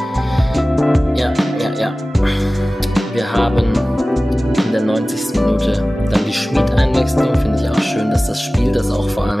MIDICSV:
0, 0, Header, 1, 5, 480
1, 0, Start_track
1, 0, Key_signature, 1, "major"
1, 0, Tempo, 800000
1, 1291, Time_signature, 4, 2, 24, 8
1, 5587, End_track
2, 0, Start_track
2, 0, Title_t, "Reed electric piano"
2, 0, Program_c, 0, 4
2, 0, Control_c, 0, 64, 127
2, 0, Note_on_c, 0, 45, 92
2, 0, Note_on_c, 0, 55, 81
2, 0, Note_on_c, 0, 60, 81
2, 0, Note_on_c, 0, 71, 75
2, 0, Note_on_c, 0, 74, 81
2, 0, Note_on_c, 0, 81, 69
2, 0, Note_on_c, 0, 83, 77
2, 0, Note_on_c, 0, 84, 62
2, 86, Note_off_c, 0, 83, 0
2, 107, Note_on_c, 0, 79, 68
2, 232, Note_off_c, 0, 79, 0
2, 239, Note_on_c, 0, 76, 76
2, 326, Note_on_c, 0, 50, 87
2, 334, Note_off_c, 0, 60, 0
2, 334, Note_on_c, 0, 60, 80
2, 337, Control_c, 0, 64, 0
2, 339, Note_off_c, 0, 71, 0
2, 340, Note_off_c, 0, 55, 0
2, 341, Note_off_c, 0, 74, 0
2, 341, Note_on_c, 0, 65, 82
2, 342, Note_off_c, 0, 76, 0
2, 342, Note_off_c, 0, 81, 0
2, 342, Note_off_c, 0, 84, 0
2, 343, Note_off_c, 0, 45, 0
2, 350, Note_on_c, 0, 76, 103
2, 441, Note_off_c, 0, 50, 0
2, 441, Control_c, 0, 64, 127
2, 445, Note_off_c, 0, 60, 0
2, 448, Note_off_c, 0, 65, 0
2, 453, Note_off_c, 0, 76, 0
2, 470, Note_on_c, 0, 50, 90
2, 481, Note_on_c, 0, 60, 82
2, 486, Note_on_c, 0, 65, 85
2, 495, Note_on_c, 0, 76, 102
2, 1047, Note_off_c, 0, 50, 0
2, 1052, Note_off_c, 0, 60, 0
2, 1054, Note_off_c, 0, 65, 0
2, 1059, Note_off_c, 0, 76, 0
2, 1290, Note_on_c, 0, 55, 87
2, 1296, Note_on_c, 0, 62, 76
2, 1298, Control_c, 0, 64, 0
2, 1305, Note_on_c, 0, 66, 74
2, 1311, Note_on_c, 0, 71, 87
2, 1402, Control_c, 0, 64, 127
2, 1806, Note_off_c, 0, 55, 0
2, 1809, Note_off_c, 0, 62, 0
2, 1814, Note_off_c, 0, 66, 0
2, 1817, Note_off_c, 0, 71, 0
2, 2005, Note_on_c, 0, 55, 79
2, 2016, Note_on_c, 0, 62, 73
2, 2023, Note_on_c, 0, 66, 92
2, 2031, Note_on_c, 0, 71, 91
2, 2240, Note_on_c, 0, 48, 86
2, 2247, Note_on_c, 0, 59, 83
2, 2248, Note_off_c, 0, 55, 0
2, 2253, Note_off_c, 0, 62, 0
2, 2255, Note_on_c, 0, 64, 73
2, 2257, Note_off_c, 0, 66, 0
2, 2257, Control_c, 0, 64, 0
2, 2261, Note_off_c, 0, 71, 0
2, 2261, Note_on_c, 0, 74, 86
2, 2358, Note_off_c, 0, 48, 0
2, 2361, Note_off_c, 0, 59, 0
2, 2365, Note_off_c, 0, 64, 0
2, 2368, Note_off_c, 0, 74, 0
2, 2381, Control_c, 0, 64, 127
2, 2385, Note_on_c, 0, 60, 95
2, 2392, Note_on_c, 0, 59, 79
2, 2399, Note_on_c, 0, 64, 83
2, 2408, Note_on_c, 0, 66, 85
2, 2432, Note_off_c, 0, 66, 0
2, 2446, Note_on_c, 0, 67, 96
2, 2964, Note_off_c, 0, 60, 0
2, 2967, Note_off_c, 0, 59, 0
2, 2971, Note_off_c, 0, 64, 0
2, 2994, Note_off_c, 0, 67, 0
2, 3202, Note_on_c, 0, 45, 80
2, 3207, Note_on_c, 0, 55, 79
2, 3214, Note_on_c, 0, 60, 71
2, 3217, Note_on_c, 0, 71, 84
2, 3218, Control_c, 0, 64, 0
2, 3224, Note_on_c, 0, 74, 96
2, 3337, Control_c, 0, 64, 127
2, 3722, Note_off_c, 0, 45, 0
2, 3725, Note_off_c, 0, 55, 0
2, 3728, Note_off_c, 0, 60, 0
2, 3730, Note_off_c, 0, 71, 0
2, 3733, Note_off_c, 0, 74, 0
2, 3919, Note_on_c, 0, 45, 88
2, 3924, Note_on_c, 0, 55, 71
2, 3931, Note_on_c, 0, 79, 72
2, 3932, Note_on_c, 0, 60, 76
2, 3936, Note_on_c, 0, 71, 89
2, 3941, Note_on_c, 0, 74, 98
2, 4061, Note_off_c, 0, 79, 0
2, 4067, Note_on_c, 0, 81, 71
2, 4158, Note_off_c, 0, 60, 0
2, 4158, Note_on_c, 0, 50, 89
2, 4161, Note_off_c, 0, 81, 0
2, 4165, Note_off_c, 0, 45, 0
2, 4166, Note_on_c, 0, 60, 81
2, 4167, Note_off_c, 0, 55, 0
2, 4170, Note_on_c, 0, 77, 64
2, 4171, Note_on_c, 0, 65, 80
2, 4173, Note_off_c, 0, 71, 0
2, 4176, Note_off_c, 0, 74, 0
2, 4177, Control_c, 0, 64, 0
2, 4180, Note_on_c, 0, 76, 91
2, 4274, Control_c, 0, 64, 127
2, 4277, Note_off_c, 0, 50, 0
2, 4281, Note_off_c, 0, 60, 0
2, 4283, Note_off_c, 0, 65, 0
2, 4288, Note_off_c, 0, 76, 0
2, 4301, Note_on_c, 0, 50, 80
2, 4306, Note_on_c, 0, 60, 83
2, 4315, Note_on_c, 0, 65, 76
2, 4322, Note_on_c, 0, 76, 104
2, 4394, Note_off_c, 0, 77, 0
2, 4411, Note_off_c, 0, 76, 0
2, 4418, Note_on_c, 0, 76, 67
2, 4638, Note_off_c, 0, 76, 0
2, 4653, Note_on_c, 0, 77, 67
2, 4783, Note_off_c, 0, 77, 0
2, 4794, Note_on_c, 0, 77, 66
2, 4882, Note_off_c, 0, 50, 0
2, 4884, Note_off_c, 0, 60, 0
2, 4889, Note_off_c, 0, 65, 0
2, 5108, Note_off_c, 0, 77, 0
2, 5123, Note_on_c, 0, 55, 78
2, 5129, Note_on_c, 0, 62, 79
2, 5138, Control_c, 0, 64, 0
2, 5139, Note_on_c, 0, 66, 72
2, 5146, Note_on_c, 0, 71, 99
2, 5257, Control_c, 0, 64, 127
2, 5587, Note_off_c, 0, 55, 0
2, 5587, Note_off_c, 0, 62, 0
2, 5587, Note_off_c, 0, 66, 0
2, 5587, Note_off_c, 0, 71, 0
2, 5587, End_track
3, 0, Start_track
3, 0, Title_t, "String machine"
3, 0, Program_c, 1, 50
3, 0, Note_on_c, 1, 57, 84
3, 0, Note_on_c, 1, 60, 79
3, 0, Note_on_c, 1, 67, 91
3, 318, Note_off_c, 1, 67, 0
3, 320, Note_off_c, 1, 57, 0
3, 327, Note_on_c, 1, 50, 85
3, 327, Note_on_c, 1, 76, 78
3, 330, Note_on_c, 1, 65, 103
3, 1269, Note_off_c, 1, 60, 0
3, 1279, Note_off_c, 1, 50, 0
3, 1279, Note_off_c, 1, 76, 0
3, 1281, Note_off_c, 1, 65, 0
3, 1288, Note_on_c, 1, 66, 72
3, 1289, Note_on_c, 1, 55, 84
3, 1289, Note_on_c, 1, 62, 75
3, 1289, Note_on_c, 1, 71, 92
3, 2239, Note_off_c, 1, 71, 0
3, 2240, Note_off_c, 1, 55, 0
3, 2240, Note_off_c, 1, 66, 0
3, 2244, Note_on_c, 1, 50, 87
3, 2246, Note_on_c, 1, 71, 82
3, 2249, Note_on_c, 1, 64, 97
3, 3191, Note_off_c, 1, 62, 0
3, 3198, Note_off_c, 1, 50, 0
3, 3199, Note_off_c, 1, 71, 0
3, 3200, Note_off_c, 1, 64, 0
3, 3211, Note_on_c, 1, 57, 84
3, 3211, Note_on_c, 1, 60, 80
3, 3211, Note_on_c, 1, 67, 92
3, 4161, Note_off_c, 1, 57, 0
3, 4161, Note_off_c, 1, 67, 0
3, 4167, Note_on_c, 1, 62, 78
3, 4169, Note_on_c, 1, 50, 89
3, 4170, Note_on_c, 1, 65, 96
3, 5112, Note_off_c, 1, 60, 0
3, 5119, Note_off_c, 1, 62, 0
3, 5120, Note_off_c, 1, 50, 0
3, 5120, Note_off_c, 1, 65, 0
3, 5127, Note_on_c, 1, 62, 78
3, 5127, Note_on_c, 1, 66, 72
3, 5129, Note_on_c, 1, 55, 89
3, 5129, Note_on_c, 1, 71, 95
3, 5587, Note_off_c, 1, 55, 0
3, 5587, Note_off_c, 1, 62, 0
3, 5587, Note_off_c, 1, 66, 0
3, 5587, Note_off_c, 1, 71, 0
3, 5587, End_track
4, 0, Start_track
4, 0, Title_t, "Fingered electric bass"
4, 0, Program_c, 2, 33
4, 92, Note_on_c, 2, 35, 95
4, 303, Note_off_c, 2, 35, 0
4, 335, Note_on_c, 2, 38, 109
4, 457, Note_off_c, 2, 38, 0
4, 572, Note_on_c, 2, 38, 92
4, 783, Note_off_c, 2, 38, 0
4, 1291, Note_on_c, 2, 31, 99
4, 1625, Note_off_c, 2, 31, 0
4, 1677, Note_on_c, 2, 30, 96
4, 1762, Note_off_c, 2, 30, 0
4, 2017, Note_on_c, 2, 35, 80
4, 2225, Note_off_c, 2, 35, 0
4, 2253, Note_on_c, 2, 36, 112
4, 2376, Note_off_c, 2, 36, 0
4, 2495, Note_on_c, 2, 35, 91
4, 2704, Note_off_c, 2, 35, 0
4, 3211, Note_on_c, 2, 33, 103
4, 3546, Note_off_c, 2, 33, 0
4, 3592, Note_on_c, 2, 33, 84
4, 3679, Note_off_c, 2, 33, 0
4, 3932, Note_on_c, 2, 35, 89
4, 4142, Note_off_c, 2, 35, 0
4, 4172, Note_on_c, 2, 38, 90
4, 4295, Note_off_c, 2, 38, 0
4, 4408, Note_on_c, 2, 38, 89
4, 4621, Note_off_c, 2, 38, 0
4, 5128, Note_on_c, 2, 31, 103
4, 5464, Note_off_c, 2, 31, 0
4, 5512, Note_on_c, 2, 30, 90
4, 5587, Note_off_c, 2, 30, 0
4, 5587, End_track
5, 0, Start_track
5, 0, Title_t, "Drums"
5, 87, Note_on_c, 9, 82, 54
5, 147, Note_off_c, 9, 82, 0
5, 230, Note_on_c, 9, 36, 94
5, 290, Note_off_c, 9, 36, 0
5, 327, Note_on_c, 9, 42, 66
5, 327, Note_on_c, 9, 82, 72
5, 387, Note_off_c, 9, 42, 0
5, 387, Note_off_c, 9, 82, 0
5, 466, Note_on_c, 9, 82, 52
5, 526, Note_off_c, 9, 82, 0
5, 568, Note_on_c, 9, 82, 54
5, 569, Note_on_c, 9, 36, 108
5, 629, Note_off_c, 9, 36, 0
5, 629, Note_off_c, 9, 82, 0
5, 709, Note_on_c, 9, 82, 56
5, 769, Note_off_c, 9, 82, 0
5, 811, Note_on_c, 9, 42, 66
5, 811, Note_on_c, 9, 82, 63
5, 832, Note_on_c, 9, 38, 113
5, 871, Note_off_c, 9, 42, 0
5, 871, Note_off_c, 9, 82, 0
5, 892, Note_off_c, 9, 38, 0
5, 956, Note_on_c, 9, 82, 39
5, 1016, Note_off_c, 9, 82, 0
5, 1054, Note_on_c, 9, 82, 46
5, 1114, Note_off_c, 9, 82, 0
5, 1190, Note_on_c, 9, 82, 51
5, 1250, Note_off_c, 9, 82, 0
5, 1290, Note_on_c, 9, 36, 122
5, 1290, Note_on_c, 9, 42, 70
5, 1290, Note_on_c, 9, 82, 70
5, 1350, Note_off_c, 9, 36, 0
5, 1350, Note_off_c, 9, 42, 0
5, 1350, Note_off_c, 9, 82, 0
5, 1437, Note_on_c, 9, 82, 52
5, 1497, Note_off_c, 9, 82, 0
5, 1527, Note_on_c, 9, 82, 52
5, 1587, Note_off_c, 9, 82, 0
5, 1772, Note_on_c, 9, 42, 64
5, 1772, Note_on_c, 9, 82, 72
5, 1779, Note_on_c, 9, 38, 119
5, 1832, Note_off_c, 9, 42, 0
5, 1832, Note_off_c, 9, 82, 0
5, 1839, Note_off_c, 9, 38, 0
5, 1908, Note_on_c, 9, 82, 47
5, 1968, Note_off_c, 9, 82, 0
5, 2009, Note_on_c, 9, 82, 52
5, 2069, Note_off_c, 9, 82, 0
5, 2150, Note_on_c, 9, 36, 94
5, 2210, Note_off_c, 9, 36, 0
5, 2248, Note_on_c, 9, 42, 68
5, 2248, Note_on_c, 9, 82, 65
5, 2308, Note_off_c, 9, 42, 0
5, 2308, Note_off_c, 9, 82, 0
5, 2390, Note_on_c, 9, 82, 49
5, 2450, Note_off_c, 9, 82, 0
5, 2497, Note_on_c, 9, 82, 54
5, 2557, Note_off_c, 9, 82, 0
5, 2629, Note_on_c, 9, 82, 54
5, 2689, Note_off_c, 9, 82, 0
5, 2728, Note_on_c, 9, 42, 63
5, 2728, Note_on_c, 9, 82, 68
5, 2748, Note_on_c, 9, 38, 96
5, 2788, Note_off_c, 9, 42, 0
5, 2788, Note_off_c, 9, 82, 0
5, 2808, Note_off_c, 9, 38, 0
5, 2872, Note_on_c, 9, 82, 39
5, 2932, Note_off_c, 9, 82, 0
5, 2973, Note_on_c, 9, 82, 44
5, 3033, Note_off_c, 9, 82, 0
5, 3105, Note_on_c, 9, 82, 58
5, 3165, Note_off_c, 9, 82, 0
5, 3206, Note_on_c, 9, 42, 66
5, 3206, Note_on_c, 9, 82, 73
5, 3266, Note_off_c, 9, 42, 0
5, 3266, Note_off_c, 9, 82, 0
5, 3353, Note_on_c, 9, 82, 49
5, 3413, Note_off_c, 9, 82, 0
5, 3445, Note_on_c, 9, 82, 50
5, 3505, Note_off_c, 9, 82, 0
5, 3685, Note_on_c, 9, 42, 69
5, 3685, Note_on_c, 9, 82, 67
5, 3692, Note_on_c, 9, 38, 107
5, 3745, Note_off_c, 9, 42, 0
5, 3745, Note_off_c, 9, 82, 0
5, 3752, Note_off_c, 9, 38, 0
5, 3826, Note_on_c, 9, 82, 42
5, 3886, Note_off_c, 9, 82, 0
5, 3925, Note_on_c, 9, 82, 48
5, 3985, Note_off_c, 9, 82, 0
5, 4067, Note_on_c, 9, 36, 83
5, 4071, Note_on_c, 9, 82, 40
5, 4126, Note_off_c, 9, 36, 0
5, 4131, Note_off_c, 9, 82, 0
5, 4166, Note_on_c, 9, 42, 67
5, 4166, Note_on_c, 9, 82, 62
5, 4226, Note_off_c, 9, 42, 0
5, 4226, Note_off_c, 9, 82, 0
5, 4306, Note_on_c, 9, 82, 51
5, 4366, Note_off_c, 9, 82, 0
5, 4406, Note_on_c, 9, 36, 102
5, 4408, Note_on_c, 9, 82, 52
5, 4466, Note_off_c, 9, 36, 0
5, 4468, Note_off_c, 9, 82, 0
5, 4543, Note_on_c, 9, 82, 52
5, 4603, Note_off_c, 9, 82, 0
5, 4644, Note_on_c, 9, 42, 58
5, 4644, Note_on_c, 9, 82, 62
5, 4664, Note_on_c, 9, 38, 103
5, 4704, Note_off_c, 9, 42, 0
5, 4704, Note_off_c, 9, 82, 0
5, 4724, Note_off_c, 9, 38, 0
5, 4787, Note_on_c, 9, 82, 42
5, 4847, Note_off_c, 9, 82, 0
5, 4886, Note_on_c, 9, 82, 45
5, 4891, Note_on_c, 9, 36, 88
5, 4946, Note_off_c, 9, 82, 0
5, 4951, Note_off_c, 9, 36, 0
5, 5126, Note_on_c, 9, 36, 114
5, 5126, Note_on_c, 9, 42, 70
5, 5126, Note_on_c, 9, 82, 77
5, 5186, Note_off_c, 9, 36, 0
5, 5186, Note_off_c, 9, 42, 0
5, 5186, Note_off_c, 9, 82, 0
5, 5271, Note_on_c, 9, 82, 50
5, 5331, Note_off_c, 9, 82, 0
5, 5363, Note_on_c, 9, 82, 51
5, 5423, Note_off_c, 9, 82, 0
5, 5587, End_track
0, 0, End_of_file